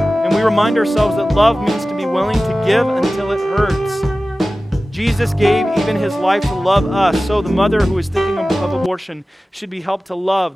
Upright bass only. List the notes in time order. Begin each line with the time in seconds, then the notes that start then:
0.30 A1
1.30 B1
2.21 G#1
2.34 A1
3.03 B1
4.03 C2
4.40 G#1
4.94 F#1
5.07 G1
5.76 A1
6.76 B1
7.12 C2
7.46 C2
7.81 F1
8.49 G1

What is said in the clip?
And we remind ourselves that love means to be willing to give until it hurts. Jesus gave even his life to love us. So the mother who is thinking of, abortion should be helped to love.